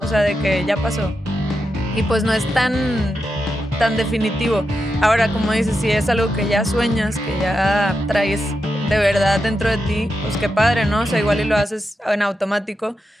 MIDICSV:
0, 0, Header, 1, 4, 480
1, 0, Start_track
1, 0, Tempo, 490998
1, 990, Time_signature, 4, 2, 24, 8
1, 11385, End_track
2, 0, Start_track
2, 0, Title_t, "Distorted electric guitar"
2, 0, Program_c, 0, 30
2, 0, Note_on_c, 0, 50, 69
2, 0, Note_on_c, 0, 57, 74
2, 100, Note_off_c, 0, 57, 0
2, 103, Note_off_c, 0, 50, 0
2, 262, Note_on_c, 0, 62, 95
2, 264, Note_on_c, 0, 57, 90
2, 272, Note_on_c, 0, 50, 73
2, 578, Note_off_c, 0, 62, 0
2, 579, Note_off_c, 0, 57, 0
2, 583, Note_off_c, 0, 50, 0
2, 739, Note_on_c, 0, 62, 78
2, 742, Note_on_c, 0, 57, 70
2, 745, Note_on_c, 0, 50, 65
2, 985, Note_off_c, 0, 62, 0
2, 986, Note_off_c, 0, 57, 0
2, 988, Note_off_c, 0, 50, 0
2, 1234, Note_on_c, 0, 55, 97
2, 1236, Note_on_c, 0, 50, 80
2, 1245, Note_on_c, 0, 43, 71
2, 1545, Note_off_c, 0, 55, 0
2, 1546, Note_off_c, 0, 50, 0
2, 1551, Note_off_c, 0, 43, 0
2, 1708, Note_on_c, 0, 55, 80
2, 1710, Note_on_c, 0, 50, 75
2, 1713, Note_on_c, 0, 43, 68
2, 2023, Note_off_c, 0, 55, 0
2, 2024, Note_off_c, 0, 50, 0
2, 2025, Note_off_c, 0, 43, 0
2, 2198, Note_on_c, 0, 55, 94
2, 2207, Note_on_c, 0, 43, 76
2, 2207, Note_on_c, 0, 50, 85
2, 2509, Note_off_c, 0, 55, 0
2, 2513, Note_off_c, 0, 43, 0
2, 2513, Note_off_c, 0, 50, 0
2, 2678, Note_on_c, 0, 50, 76
2, 2680, Note_on_c, 0, 55, 85
2, 2688, Note_on_c, 0, 43, 64
2, 2916, Note_off_c, 0, 50, 0
2, 2918, Note_off_c, 0, 55, 0
2, 2922, Note_off_c, 0, 43, 0
2, 3157, Note_on_c, 0, 62, 101
2, 3164, Note_on_c, 0, 57, 83
2, 3172, Note_on_c, 0, 50, 81
2, 3469, Note_off_c, 0, 62, 0
2, 3472, Note_off_c, 0, 57, 0
2, 3476, Note_off_c, 0, 50, 0
2, 3637, Note_on_c, 0, 62, 80
2, 3640, Note_on_c, 0, 57, 77
2, 3645, Note_on_c, 0, 50, 66
2, 3949, Note_off_c, 0, 62, 0
2, 3950, Note_off_c, 0, 57, 0
2, 3953, Note_off_c, 0, 50, 0
2, 4115, Note_on_c, 0, 62, 106
2, 4123, Note_on_c, 0, 57, 85
2, 4124, Note_on_c, 0, 50, 87
2, 4427, Note_off_c, 0, 62, 0
2, 4432, Note_off_c, 0, 50, 0
2, 4432, Note_off_c, 0, 57, 0
2, 4590, Note_on_c, 0, 62, 89
2, 4597, Note_on_c, 0, 50, 65
2, 4597, Note_on_c, 0, 57, 73
2, 4833, Note_off_c, 0, 62, 0
2, 4836, Note_off_c, 0, 57, 0
2, 4837, Note_off_c, 0, 50, 0
2, 5061, Note_on_c, 0, 55, 101
2, 5062, Note_on_c, 0, 50, 82
2, 5067, Note_on_c, 0, 43, 82
2, 5381, Note_off_c, 0, 50, 0
2, 5381, Note_off_c, 0, 55, 0
2, 5384, Note_off_c, 0, 43, 0
2, 5548, Note_on_c, 0, 55, 74
2, 5552, Note_on_c, 0, 50, 67
2, 5554, Note_on_c, 0, 43, 62
2, 5864, Note_off_c, 0, 55, 0
2, 5866, Note_off_c, 0, 50, 0
2, 5867, Note_off_c, 0, 43, 0
2, 6034, Note_on_c, 0, 55, 102
2, 6036, Note_on_c, 0, 50, 86
2, 6044, Note_on_c, 0, 43, 83
2, 6347, Note_off_c, 0, 55, 0
2, 6348, Note_off_c, 0, 50, 0
2, 6352, Note_off_c, 0, 43, 0
2, 6504, Note_on_c, 0, 55, 87
2, 6508, Note_on_c, 0, 50, 71
2, 6517, Note_on_c, 0, 43, 62
2, 6749, Note_off_c, 0, 55, 0
2, 6751, Note_off_c, 0, 50, 0
2, 6756, Note_off_c, 0, 43, 0
2, 6996, Note_on_c, 0, 62, 96
2, 7001, Note_on_c, 0, 57, 90
2, 7012, Note_on_c, 0, 50, 75
2, 7307, Note_off_c, 0, 62, 0
2, 7310, Note_off_c, 0, 57, 0
2, 7315, Note_off_c, 0, 50, 0
2, 7478, Note_on_c, 0, 62, 86
2, 7483, Note_on_c, 0, 57, 74
2, 7491, Note_on_c, 0, 50, 74
2, 7788, Note_off_c, 0, 62, 0
2, 7790, Note_off_c, 0, 57, 0
2, 7794, Note_off_c, 0, 50, 0
2, 7942, Note_on_c, 0, 62, 89
2, 7951, Note_on_c, 0, 57, 90
2, 7961, Note_on_c, 0, 50, 83
2, 8259, Note_off_c, 0, 62, 0
2, 8264, Note_off_c, 0, 57, 0
2, 8269, Note_off_c, 0, 50, 0
2, 8438, Note_on_c, 0, 62, 76
2, 8439, Note_on_c, 0, 50, 64
2, 8442, Note_on_c, 0, 57, 73
2, 8675, Note_off_c, 0, 62, 0
2, 8676, Note_off_c, 0, 50, 0
2, 8677, Note_off_c, 0, 57, 0
2, 8917, Note_on_c, 0, 55, 91
2, 8925, Note_on_c, 0, 50, 92
2, 8926, Note_on_c, 0, 43, 75
2, 9226, Note_off_c, 0, 55, 0
2, 9230, Note_off_c, 0, 50, 0
2, 9231, Note_off_c, 0, 43, 0
2, 9393, Note_on_c, 0, 55, 79
2, 9401, Note_on_c, 0, 50, 77
2, 9403, Note_on_c, 0, 43, 68
2, 9704, Note_off_c, 0, 55, 0
2, 9708, Note_off_c, 0, 50, 0
2, 9709, Note_off_c, 0, 43, 0
2, 9877, Note_on_c, 0, 55, 92
2, 9878, Note_on_c, 0, 50, 80
2, 9885, Note_on_c, 0, 43, 83
2, 10186, Note_off_c, 0, 55, 0
2, 10187, Note_off_c, 0, 50, 0
2, 10190, Note_off_c, 0, 43, 0
2, 10354, Note_on_c, 0, 50, 79
2, 10357, Note_on_c, 0, 55, 76
2, 10364, Note_on_c, 0, 43, 67
2, 10593, Note_off_c, 0, 50, 0
2, 10594, Note_off_c, 0, 55, 0
2, 10597, Note_off_c, 0, 43, 0
2, 10829, Note_on_c, 0, 62, 92
2, 10840, Note_on_c, 0, 57, 86
2, 10842, Note_on_c, 0, 50, 83
2, 11142, Note_off_c, 0, 62, 0
2, 11147, Note_off_c, 0, 57, 0
2, 11149, Note_off_c, 0, 50, 0
2, 11309, Note_on_c, 0, 57, 72
2, 11310, Note_on_c, 0, 62, 79
2, 11315, Note_on_c, 0, 50, 68
2, 11385, Note_off_c, 0, 50, 0
2, 11385, Note_off_c, 0, 57, 0
2, 11385, Note_off_c, 0, 62, 0
2, 11385, End_track
3, 0, Start_track
3, 0, Title_t, "Fingered electric bass"
3, 0, Program_c, 1, 33
3, 30, Note_on_c, 1, 38, 96
3, 257, Note_off_c, 1, 38, 0
3, 391, Note_on_c, 1, 38, 87
3, 618, Note_off_c, 1, 38, 0
3, 755, Note_on_c, 1, 38, 82
3, 980, Note_off_c, 1, 38, 0
3, 994, Note_on_c, 1, 31, 96
3, 1334, Note_off_c, 1, 31, 0
3, 1358, Note_on_c, 1, 38, 94
3, 1697, Note_off_c, 1, 38, 0
3, 1717, Note_on_c, 1, 35, 99
3, 1942, Note_off_c, 1, 35, 0
3, 1956, Note_on_c, 1, 40, 88
3, 2182, Note_off_c, 1, 40, 0
3, 2330, Note_on_c, 1, 35, 99
3, 2550, Note_off_c, 1, 35, 0
3, 2679, Note_on_c, 1, 37, 94
3, 2790, Note_off_c, 1, 37, 0
3, 2912, Note_on_c, 1, 38, 113
3, 3141, Note_off_c, 1, 38, 0
3, 3284, Note_on_c, 1, 37, 87
3, 3621, Note_off_c, 1, 37, 0
3, 3635, Note_on_c, 1, 50, 93
3, 3863, Note_off_c, 1, 50, 0
3, 3877, Note_on_c, 1, 38, 99
3, 4104, Note_off_c, 1, 38, 0
3, 4239, Note_on_c, 1, 38, 94
3, 4595, Note_on_c, 1, 33, 87
3, 4609, Note_off_c, 1, 38, 0
3, 4823, Note_off_c, 1, 33, 0
3, 4834, Note_on_c, 1, 31, 102
3, 5176, Note_off_c, 1, 31, 0
3, 5194, Note_on_c, 1, 38, 94
3, 5536, Note_off_c, 1, 38, 0
3, 5553, Note_on_c, 1, 35, 96
3, 5782, Note_off_c, 1, 35, 0
3, 5798, Note_on_c, 1, 40, 88
3, 6024, Note_off_c, 1, 40, 0
3, 6155, Note_on_c, 1, 35, 106
3, 6382, Note_off_c, 1, 35, 0
3, 6516, Note_on_c, 1, 37, 96
3, 6629, Note_off_c, 1, 37, 0
3, 6762, Note_on_c, 1, 38, 108
3, 6986, Note_off_c, 1, 38, 0
3, 7113, Note_on_c, 1, 37, 86
3, 7454, Note_off_c, 1, 37, 0
3, 7474, Note_on_c, 1, 50, 88
3, 7701, Note_off_c, 1, 50, 0
3, 7719, Note_on_c, 1, 38, 99
3, 7944, Note_off_c, 1, 38, 0
3, 8083, Note_on_c, 1, 38, 89
3, 8445, Note_off_c, 1, 38, 0
3, 8445, Note_on_c, 1, 50, 84
3, 8666, Note_off_c, 1, 50, 0
3, 8677, Note_on_c, 1, 31, 97
3, 9015, Note_off_c, 1, 31, 0
3, 9043, Note_on_c, 1, 38, 95
3, 9378, Note_off_c, 1, 38, 0
3, 9398, Note_on_c, 1, 35, 105
3, 9622, Note_off_c, 1, 35, 0
3, 9637, Note_on_c, 1, 40, 87
3, 9861, Note_off_c, 1, 40, 0
3, 9998, Note_on_c, 1, 35, 102
3, 10222, Note_off_c, 1, 35, 0
3, 10362, Note_on_c, 1, 43, 87
3, 10471, Note_off_c, 1, 43, 0
3, 10594, Note_on_c, 1, 38, 107
3, 10819, Note_off_c, 1, 38, 0
3, 10966, Note_on_c, 1, 37, 88
3, 11300, Note_off_c, 1, 37, 0
3, 11312, Note_on_c, 1, 50, 87
3, 11385, Note_off_c, 1, 50, 0
3, 11385, End_track
4, 0, Start_track
4, 0, Title_t, "Drums"
4, 27, Note_on_c, 9, 46, 72
4, 29, Note_on_c, 9, 36, 112
4, 125, Note_off_c, 9, 46, 0
4, 126, Note_off_c, 9, 36, 0
4, 267, Note_on_c, 9, 46, 51
4, 365, Note_off_c, 9, 46, 0
4, 507, Note_on_c, 9, 46, 73
4, 509, Note_on_c, 9, 38, 111
4, 605, Note_off_c, 9, 46, 0
4, 607, Note_off_c, 9, 38, 0
4, 751, Note_on_c, 9, 46, 51
4, 753, Note_on_c, 9, 36, 84
4, 849, Note_off_c, 9, 46, 0
4, 850, Note_off_c, 9, 36, 0
4, 995, Note_on_c, 9, 36, 101
4, 995, Note_on_c, 9, 46, 72
4, 1093, Note_off_c, 9, 36, 0
4, 1093, Note_off_c, 9, 46, 0
4, 1232, Note_on_c, 9, 46, 56
4, 1329, Note_off_c, 9, 46, 0
4, 1469, Note_on_c, 9, 46, 76
4, 1471, Note_on_c, 9, 38, 106
4, 1567, Note_off_c, 9, 46, 0
4, 1569, Note_off_c, 9, 38, 0
4, 1590, Note_on_c, 9, 38, 31
4, 1688, Note_off_c, 9, 38, 0
4, 1709, Note_on_c, 9, 46, 59
4, 1715, Note_on_c, 9, 36, 88
4, 1807, Note_off_c, 9, 46, 0
4, 1813, Note_off_c, 9, 36, 0
4, 1954, Note_on_c, 9, 46, 80
4, 1956, Note_on_c, 9, 36, 117
4, 2052, Note_off_c, 9, 46, 0
4, 2053, Note_off_c, 9, 36, 0
4, 2197, Note_on_c, 9, 36, 76
4, 2200, Note_on_c, 9, 46, 57
4, 2295, Note_off_c, 9, 36, 0
4, 2298, Note_off_c, 9, 46, 0
4, 2433, Note_on_c, 9, 46, 75
4, 2435, Note_on_c, 9, 38, 108
4, 2530, Note_off_c, 9, 46, 0
4, 2532, Note_off_c, 9, 38, 0
4, 2669, Note_on_c, 9, 46, 55
4, 2675, Note_on_c, 9, 36, 84
4, 2767, Note_off_c, 9, 46, 0
4, 2773, Note_off_c, 9, 36, 0
4, 2912, Note_on_c, 9, 46, 81
4, 2915, Note_on_c, 9, 36, 112
4, 3010, Note_off_c, 9, 46, 0
4, 3013, Note_off_c, 9, 36, 0
4, 3155, Note_on_c, 9, 46, 54
4, 3253, Note_off_c, 9, 46, 0
4, 3391, Note_on_c, 9, 46, 73
4, 3392, Note_on_c, 9, 38, 104
4, 3488, Note_off_c, 9, 46, 0
4, 3490, Note_off_c, 9, 38, 0
4, 3521, Note_on_c, 9, 38, 31
4, 3619, Note_off_c, 9, 38, 0
4, 3635, Note_on_c, 9, 36, 86
4, 3639, Note_on_c, 9, 46, 56
4, 3733, Note_off_c, 9, 36, 0
4, 3737, Note_off_c, 9, 46, 0
4, 3873, Note_on_c, 9, 36, 116
4, 3876, Note_on_c, 9, 46, 76
4, 3971, Note_off_c, 9, 36, 0
4, 3973, Note_off_c, 9, 46, 0
4, 4111, Note_on_c, 9, 46, 54
4, 4209, Note_off_c, 9, 46, 0
4, 4347, Note_on_c, 9, 46, 75
4, 4349, Note_on_c, 9, 38, 107
4, 4444, Note_off_c, 9, 46, 0
4, 4446, Note_off_c, 9, 38, 0
4, 4591, Note_on_c, 9, 36, 87
4, 4594, Note_on_c, 9, 46, 56
4, 4689, Note_off_c, 9, 36, 0
4, 4692, Note_off_c, 9, 46, 0
4, 4826, Note_on_c, 9, 46, 69
4, 4831, Note_on_c, 9, 36, 107
4, 4924, Note_off_c, 9, 46, 0
4, 4929, Note_off_c, 9, 36, 0
4, 5073, Note_on_c, 9, 46, 58
4, 5171, Note_off_c, 9, 46, 0
4, 5313, Note_on_c, 9, 46, 76
4, 5315, Note_on_c, 9, 38, 110
4, 5411, Note_off_c, 9, 46, 0
4, 5413, Note_off_c, 9, 38, 0
4, 5442, Note_on_c, 9, 38, 34
4, 5540, Note_off_c, 9, 38, 0
4, 5549, Note_on_c, 9, 46, 57
4, 5551, Note_on_c, 9, 36, 91
4, 5647, Note_off_c, 9, 46, 0
4, 5649, Note_off_c, 9, 36, 0
4, 5793, Note_on_c, 9, 36, 114
4, 5796, Note_on_c, 9, 46, 85
4, 5891, Note_off_c, 9, 36, 0
4, 5894, Note_off_c, 9, 46, 0
4, 6033, Note_on_c, 9, 36, 78
4, 6039, Note_on_c, 9, 46, 55
4, 6131, Note_off_c, 9, 36, 0
4, 6136, Note_off_c, 9, 46, 0
4, 6275, Note_on_c, 9, 46, 81
4, 6276, Note_on_c, 9, 38, 107
4, 6372, Note_off_c, 9, 46, 0
4, 6374, Note_off_c, 9, 38, 0
4, 6515, Note_on_c, 9, 36, 79
4, 6519, Note_on_c, 9, 46, 62
4, 6613, Note_off_c, 9, 36, 0
4, 6617, Note_off_c, 9, 46, 0
4, 6755, Note_on_c, 9, 36, 107
4, 6761, Note_on_c, 9, 46, 78
4, 6853, Note_off_c, 9, 36, 0
4, 6859, Note_off_c, 9, 46, 0
4, 7002, Note_on_c, 9, 46, 57
4, 7099, Note_off_c, 9, 46, 0
4, 7238, Note_on_c, 9, 46, 84
4, 7240, Note_on_c, 9, 38, 113
4, 7336, Note_off_c, 9, 46, 0
4, 7338, Note_off_c, 9, 38, 0
4, 7471, Note_on_c, 9, 46, 62
4, 7474, Note_on_c, 9, 36, 91
4, 7569, Note_off_c, 9, 46, 0
4, 7571, Note_off_c, 9, 36, 0
4, 7715, Note_on_c, 9, 36, 113
4, 7716, Note_on_c, 9, 46, 81
4, 7813, Note_off_c, 9, 36, 0
4, 7814, Note_off_c, 9, 46, 0
4, 7957, Note_on_c, 9, 46, 54
4, 8054, Note_off_c, 9, 46, 0
4, 8199, Note_on_c, 9, 46, 70
4, 8297, Note_off_c, 9, 46, 0
4, 8435, Note_on_c, 9, 46, 52
4, 8533, Note_off_c, 9, 46, 0
4, 8676, Note_on_c, 9, 36, 107
4, 8681, Note_on_c, 9, 46, 67
4, 8774, Note_off_c, 9, 36, 0
4, 8779, Note_off_c, 9, 46, 0
4, 8917, Note_on_c, 9, 46, 55
4, 9015, Note_off_c, 9, 46, 0
4, 9157, Note_on_c, 9, 46, 74
4, 9159, Note_on_c, 9, 38, 107
4, 9255, Note_off_c, 9, 46, 0
4, 9257, Note_off_c, 9, 38, 0
4, 9396, Note_on_c, 9, 36, 90
4, 9403, Note_on_c, 9, 46, 58
4, 9494, Note_off_c, 9, 36, 0
4, 9501, Note_off_c, 9, 46, 0
4, 9635, Note_on_c, 9, 36, 117
4, 9641, Note_on_c, 9, 46, 80
4, 9733, Note_off_c, 9, 36, 0
4, 9739, Note_off_c, 9, 46, 0
4, 9875, Note_on_c, 9, 36, 73
4, 9878, Note_on_c, 9, 46, 58
4, 9973, Note_off_c, 9, 36, 0
4, 9976, Note_off_c, 9, 46, 0
4, 10116, Note_on_c, 9, 46, 79
4, 10117, Note_on_c, 9, 38, 117
4, 10213, Note_off_c, 9, 46, 0
4, 10215, Note_off_c, 9, 38, 0
4, 10355, Note_on_c, 9, 36, 88
4, 10356, Note_on_c, 9, 46, 62
4, 10453, Note_off_c, 9, 36, 0
4, 10454, Note_off_c, 9, 46, 0
4, 10595, Note_on_c, 9, 36, 105
4, 10597, Note_on_c, 9, 46, 77
4, 10693, Note_off_c, 9, 36, 0
4, 10695, Note_off_c, 9, 46, 0
4, 10830, Note_on_c, 9, 46, 59
4, 10928, Note_off_c, 9, 46, 0
4, 11065, Note_on_c, 9, 46, 85
4, 11067, Note_on_c, 9, 38, 112
4, 11162, Note_off_c, 9, 46, 0
4, 11164, Note_off_c, 9, 38, 0
4, 11309, Note_on_c, 9, 36, 85
4, 11311, Note_on_c, 9, 46, 65
4, 11385, Note_off_c, 9, 36, 0
4, 11385, Note_off_c, 9, 46, 0
4, 11385, End_track
0, 0, End_of_file